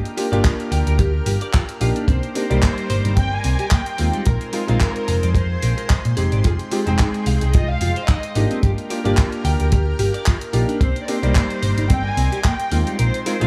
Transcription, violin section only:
0, 0, Header, 1, 2, 480
1, 0, Start_track
1, 0, Tempo, 545455
1, 1833, Time_signature, 4, 2, 24, 8
1, 11853, End_track
2, 0, Start_track
2, 0, Title_t, "Violin section"
2, 0, Program_c, 0, 48
2, 1830, Note_on_c, 0, 72, 94
2, 2055, Note_off_c, 0, 72, 0
2, 2072, Note_on_c, 0, 72, 103
2, 2758, Note_off_c, 0, 72, 0
2, 2791, Note_on_c, 0, 79, 111
2, 2923, Note_on_c, 0, 80, 116
2, 2925, Note_off_c, 0, 79, 0
2, 3266, Note_on_c, 0, 79, 109
2, 3272, Note_off_c, 0, 80, 0
2, 3643, Note_off_c, 0, 79, 0
2, 3750, Note_on_c, 0, 70, 99
2, 3975, Note_off_c, 0, 70, 0
2, 3988, Note_on_c, 0, 70, 104
2, 4676, Note_off_c, 0, 70, 0
2, 4711, Note_on_c, 0, 72, 89
2, 5397, Note_off_c, 0, 72, 0
2, 5679, Note_on_c, 0, 68, 89
2, 5785, Note_off_c, 0, 68, 0
2, 5919, Note_on_c, 0, 68, 99
2, 6601, Note_off_c, 0, 68, 0
2, 6631, Note_on_c, 0, 75, 104
2, 6764, Note_on_c, 0, 77, 115
2, 6765, Note_off_c, 0, 75, 0
2, 7106, Note_on_c, 0, 75, 100
2, 7112, Note_off_c, 0, 77, 0
2, 7483, Note_off_c, 0, 75, 0
2, 9507, Note_on_c, 0, 72, 96
2, 9682, Note_off_c, 0, 72, 0
2, 9695, Note_on_c, 0, 74, 72
2, 9751, Note_on_c, 0, 72, 101
2, 9752, Note_off_c, 0, 74, 0
2, 10472, Note_off_c, 0, 72, 0
2, 10475, Note_on_c, 0, 79, 107
2, 10607, Note_off_c, 0, 79, 0
2, 10608, Note_on_c, 0, 80, 119
2, 10954, Note_off_c, 0, 80, 0
2, 10954, Note_on_c, 0, 79, 114
2, 11326, Note_off_c, 0, 79, 0
2, 11429, Note_on_c, 0, 72, 102
2, 11654, Note_off_c, 0, 72, 0
2, 11672, Note_on_c, 0, 72, 98
2, 11853, Note_off_c, 0, 72, 0
2, 11853, End_track
0, 0, End_of_file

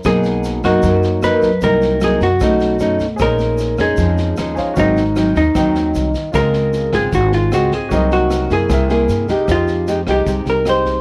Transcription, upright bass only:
0, 0, Header, 1, 2, 480
1, 0, Start_track
1, 0, Tempo, 393185
1, 57, Time_signature, 4, 2, 24, 8
1, 13440, End_track
2, 0, Start_track
2, 0, Title_t, "Upright bass"
2, 0, Program_c, 0, 32
2, 61, Note_on_c, 0, 35, 94
2, 731, Note_off_c, 0, 35, 0
2, 782, Note_on_c, 0, 42, 85
2, 1003, Note_off_c, 0, 42, 0
2, 1018, Note_on_c, 0, 42, 94
2, 1465, Note_off_c, 0, 42, 0
2, 1499, Note_on_c, 0, 42, 84
2, 1722, Note_off_c, 0, 42, 0
2, 1975, Note_on_c, 0, 36, 94
2, 2648, Note_off_c, 0, 36, 0
2, 2697, Note_on_c, 0, 42, 79
2, 2921, Note_off_c, 0, 42, 0
2, 2937, Note_on_c, 0, 35, 92
2, 3384, Note_off_c, 0, 35, 0
2, 3414, Note_on_c, 0, 42, 81
2, 3639, Note_off_c, 0, 42, 0
2, 3901, Note_on_c, 0, 34, 91
2, 4571, Note_off_c, 0, 34, 0
2, 4623, Note_on_c, 0, 41, 80
2, 4844, Note_off_c, 0, 41, 0
2, 4857, Note_on_c, 0, 41, 94
2, 5304, Note_off_c, 0, 41, 0
2, 5352, Note_on_c, 0, 39, 82
2, 5569, Note_off_c, 0, 39, 0
2, 5821, Note_on_c, 0, 32, 101
2, 6491, Note_off_c, 0, 32, 0
2, 6542, Note_on_c, 0, 39, 90
2, 6763, Note_off_c, 0, 39, 0
2, 6777, Note_on_c, 0, 39, 101
2, 7224, Note_off_c, 0, 39, 0
2, 7268, Note_on_c, 0, 36, 86
2, 7486, Note_off_c, 0, 36, 0
2, 7738, Note_on_c, 0, 37, 97
2, 8409, Note_off_c, 0, 37, 0
2, 8461, Note_on_c, 0, 32, 88
2, 8682, Note_off_c, 0, 32, 0
2, 8700, Note_on_c, 0, 32, 104
2, 9145, Note_off_c, 0, 32, 0
2, 9185, Note_on_c, 0, 37, 90
2, 9405, Note_off_c, 0, 37, 0
2, 9661, Note_on_c, 0, 36, 93
2, 10330, Note_off_c, 0, 36, 0
2, 10380, Note_on_c, 0, 42, 81
2, 10601, Note_off_c, 0, 42, 0
2, 10616, Note_on_c, 0, 36, 101
2, 11062, Note_off_c, 0, 36, 0
2, 11095, Note_on_c, 0, 43, 85
2, 11318, Note_off_c, 0, 43, 0
2, 11575, Note_on_c, 0, 41, 85
2, 12246, Note_off_c, 0, 41, 0
2, 12295, Note_on_c, 0, 36, 80
2, 12518, Note_off_c, 0, 36, 0
2, 12532, Note_on_c, 0, 36, 81
2, 12757, Note_off_c, 0, 36, 0
2, 12768, Note_on_c, 0, 36, 81
2, 13440, Note_off_c, 0, 36, 0
2, 13440, End_track
0, 0, End_of_file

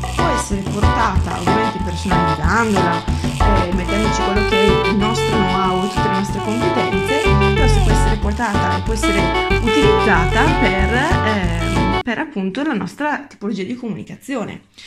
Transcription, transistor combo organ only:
0, 0, Header, 1, 2, 480
1, 0, Start_track
1, 0, Tempo, 321371
1, 1722, Time_signature, 4, 2, 24, 8
1, 17943, End_track
2, 0, Start_track
2, 0, Title_t, "Transistor combo organ"
2, 0, Program_c, 0, 18
2, 262, Note_on_c, 0, 62, 79
2, 272, Note_on_c, 0, 66, 64
2, 277, Note_on_c, 0, 71, 88
2, 608, Note_off_c, 0, 62, 0
2, 613, Note_off_c, 0, 66, 0
2, 616, Note_off_c, 0, 71, 0
2, 1219, Note_on_c, 0, 62, 84
2, 1233, Note_on_c, 0, 66, 79
2, 1236, Note_on_c, 0, 71, 87
2, 1566, Note_off_c, 0, 62, 0
2, 1574, Note_off_c, 0, 66, 0
2, 1575, Note_off_c, 0, 71, 0
2, 2184, Note_on_c, 0, 61, 83
2, 2191, Note_on_c, 0, 64, 66
2, 2197, Note_on_c, 0, 69, 93
2, 2529, Note_off_c, 0, 61, 0
2, 2532, Note_off_c, 0, 64, 0
2, 2535, Note_off_c, 0, 69, 0
2, 3145, Note_on_c, 0, 61, 80
2, 3154, Note_on_c, 0, 64, 71
2, 3159, Note_on_c, 0, 69, 95
2, 3489, Note_off_c, 0, 61, 0
2, 3493, Note_off_c, 0, 64, 0
2, 3496, Note_off_c, 0, 69, 0
2, 4117, Note_on_c, 0, 61, 80
2, 4125, Note_on_c, 0, 64, 69
2, 4129, Note_on_c, 0, 69, 82
2, 4454, Note_off_c, 0, 61, 0
2, 4459, Note_off_c, 0, 64, 0
2, 4460, Note_off_c, 0, 69, 0
2, 5079, Note_on_c, 0, 61, 83
2, 5079, Note_on_c, 0, 64, 70
2, 5091, Note_on_c, 0, 69, 86
2, 5415, Note_off_c, 0, 61, 0
2, 5415, Note_off_c, 0, 64, 0
2, 5421, Note_off_c, 0, 69, 0
2, 6033, Note_on_c, 0, 61, 65
2, 6038, Note_on_c, 0, 64, 53
2, 6044, Note_on_c, 0, 69, 71
2, 6372, Note_off_c, 0, 61, 0
2, 6374, Note_off_c, 0, 64, 0
2, 6377, Note_off_c, 0, 69, 0
2, 6993, Note_on_c, 0, 62, 64
2, 6998, Note_on_c, 0, 67, 61
2, 7008, Note_on_c, 0, 71, 68
2, 7332, Note_off_c, 0, 62, 0
2, 7334, Note_off_c, 0, 67, 0
2, 7339, Note_off_c, 0, 71, 0
2, 7958, Note_on_c, 0, 61, 59
2, 7967, Note_on_c, 0, 66, 64
2, 7974, Note_on_c, 0, 69, 69
2, 8294, Note_off_c, 0, 61, 0
2, 8298, Note_off_c, 0, 66, 0
2, 8302, Note_off_c, 0, 69, 0
2, 8904, Note_on_c, 0, 62, 78
2, 8906, Note_on_c, 0, 66, 77
2, 8914, Note_on_c, 0, 69, 83
2, 9247, Note_off_c, 0, 62, 0
2, 9248, Note_off_c, 0, 66, 0
2, 9251, Note_off_c, 0, 69, 0
2, 9861, Note_on_c, 0, 61, 64
2, 9873, Note_on_c, 0, 64, 62
2, 9876, Note_on_c, 0, 69, 76
2, 10205, Note_off_c, 0, 61, 0
2, 10211, Note_off_c, 0, 64, 0
2, 10213, Note_off_c, 0, 69, 0
2, 10834, Note_on_c, 0, 62, 68
2, 10837, Note_on_c, 0, 67, 63
2, 10845, Note_on_c, 0, 71, 78
2, 11171, Note_off_c, 0, 62, 0
2, 11173, Note_off_c, 0, 67, 0
2, 11177, Note_off_c, 0, 71, 0
2, 11792, Note_on_c, 0, 61, 62
2, 11803, Note_on_c, 0, 66, 64
2, 11809, Note_on_c, 0, 69, 76
2, 12130, Note_off_c, 0, 61, 0
2, 12136, Note_off_c, 0, 66, 0
2, 12138, Note_off_c, 0, 69, 0
2, 12749, Note_on_c, 0, 62, 78
2, 12754, Note_on_c, 0, 66, 68
2, 12759, Note_on_c, 0, 69, 91
2, 13089, Note_off_c, 0, 62, 0
2, 13091, Note_off_c, 0, 66, 0
2, 13094, Note_off_c, 0, 69, 0
2, 13702, Note_on_c, 0, 61, 62
2, 13703, Note_on_c, 0, 64, 61
2, 13709, Note_on_c, 0, 69, 68
2, 14045, Note_off_c, 0, 61, 0
2, 14046, Note_off_c, 0, 64, 0
2, 14049, Note_off_c, 0, 69, 0
2, 14663, Note_on_c, 0, 62, 70
2, 14666, Note_on_c, 0, 67, 59
2, 14673, Note_on_c, 0, 71, 74
2, 15006, Note_off_c, 0, 62, 0
2, 15007, Note_off_c, 0, 67, 0
2, 15011, Note_off_c, 0, 71, 0
2, 15623, Note_on_c, 0, 61, 63
2, 15628, Note_on_c, 0, 66, 60
2, 15632, Note_on_c, 0, 69, 78
2, 15966, Note_off_c, 0, 61, 0
2, 15969, Note_off_c, 0, 66, 0
2, 15971, Note_off_c, 0, 69, 0
2, 16586, Note_on_c, 0, 62, 82
2, 16595, Note_on_c, 0, 66, 70
2, 16603, Note_on_c, 0, 69, 88
2, 16928, Note_off_c, 0, 62, 0
2, 16932, Note_off_c, 0, 66, 0
2, 16936, Note_off_c, 0, 69, 0
2, 17550, Note_on_c, 0, 61, 66
2, 17556, Note_on_c, 0, 64, 60
2, 17564, Note_on_c, 0, 69, 71
2, 17890, Note_off_c, 0, 61, 0
2, 17893, Note_off_c, 0, 64, 0
2, 17897, Note_off_c, 0, 69, 0
2, 17943, End_track
0, 0, End_of_file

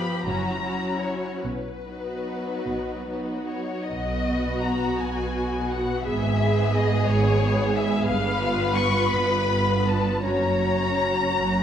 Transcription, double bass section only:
0, 0, Header, 1, 2, 480
1, 0, Start_track
1, 0, Key_signature, 5, "major"
1, 0, Tempo, 737101
1, 413, Tempo, 815217
1, 886, Time_signature, 6, 3, 24, 8
1, 2333, Tempo, 740741
1, 2813, Tempo, 705882
1, 3773, Tempo, 676437
1, 5693, Tempo, 749064
1, 7534, End_track
2, 0, Start_track
2, 0, Title_t, "Double bass section"
2, 0, Program_c, 0, 48
2, 0, Note_on_c, 0, 31, 61
2, 75, Note_off_c, 0, 31, 0
2, 171, Note_on_c, 0, 30, 56
2, 788, Note_off_c, 0, 30, 0
2, 886, Note_on_c, 0, 35, 40
2, 1519, Note_off_c, 0, 35, 0
2, 1618, Note_on_c, 0, 35, 39
2, 2246, Note_off_c, 0, 35, 0
2, 2339, Note_on_c, 0, 35, 52
2, 2977, Note_off_c, 0, 35, 0
2, 3068, Note_on_c, 0, 35, 55
2, 3695, Note_off_c, 0, 35, 0
2, 3782, Note_on_c, 0, 32, 62
2, 4420, Note_off_c, 0, 32, 0
2, 4510, Note_on_c, 0, 32, 67
2, 5133, Note_off_c, 0, 32, 0
2, 5215, Note_on_c, 0, 31, 66
2, 5843, Note_off_c, 0, 31, 0
2, 5922, Note_on_c, 0, 31, 64
2, 6561, Note_off_c, 0, 31, 0
2, 6650, Note_on_c, 0, 30, 50
2, 7287, Note_off_c, 0, 30, 0
2, 7374, Note_on_c, 0, 30, 51
2, 7534, Note_off_c, 0, 30, 0
2, 7534, End_track
0, 0, End_of_file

